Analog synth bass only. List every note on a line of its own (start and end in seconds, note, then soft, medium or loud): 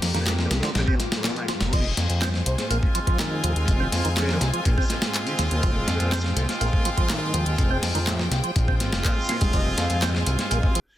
0.02 0.12 F2 loud
0.14 0.47 F2 medium
0.51 0.61 C2 loud
0.75 0.85 A#1 medium
1.61 1.71 F1 medium
1.73 1.93 F1 medium
1.97 2.07 F2 loud
2.10 2.43 F2 medium
2.46 2.56 C2 loud
2.70 2.81 A#1 medium
3.44 3.54 D#2 medium
3.56 3.66 D#2 loud
3.68 3.88 F1 loud
3.92 4.02 F2 loud
4.05 4.38 F2 medium
4.41 4.51 C2 loud
4.65 4.76 A#1 medium
5.39 5.49 D#2 medium
5.51 5.61 D#2 medium
5.63 5.83 F1 loud
5.88 5.98 F2 loud
6.00 6.33 F2 medium
6.36 6.46 C2 loud
6.61 6.71 A#1 medium
7.34 7.44 D#2 medium
7.46 7.56 D#2 medium
7.58 7.78 F1 loud
7.82 7.93 F2 loud
7.95 8.28 F2 medium
8.31 8.41 C2 loud
8.56 8.81 A#1 medium
8.80 8.94 G#1 medium
8.92 9.02 F1 medium
9.41 9.51 D#1 medium
9.53 9.73 F1 loud
9.78 9.88 F2 loud
9.90 10.23 F2 medium
10.27 10.37 C2 loud
10.51 10.61 A#1 medium